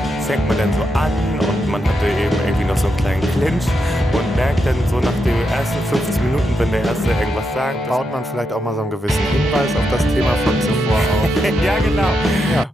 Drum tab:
CC |----------------|----------------|----------------|----------------|
HH |o-o-o-o-o-o-o-o-|o-o-o-o-o-o-o-o-|o-o-o-o-o-o-o-o-|o-o-o-o-o-o-o-o-|
SD |----o-------o---|----o-------o---|----o-------o---|----o-o-----o---|
BD |---o--o-o-o-----|o-----o-o-o-----|o--o--o-o-o---o-|------o-o-o---o-|

CC |----------------|x---------------|----------------|
HH |----------------|----o---o---o---|o---o---o---o---|
SD |----------------|----o-------o---|----o-------o---|
BD |----------------|o-o---o-o-o-----|o-o---o-o-o-----|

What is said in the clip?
fängt man dann so an und man hatte eben irgendwie noch so einen kleinen Clinch und merkt dann so nach den ersten 15 Minuten, wenn der Erste irgendwas sagt, dass Baut man vielleicht auch mal so einen gewissen Hinweis auf das Thema von zuvor auf. ja, genau. Ja.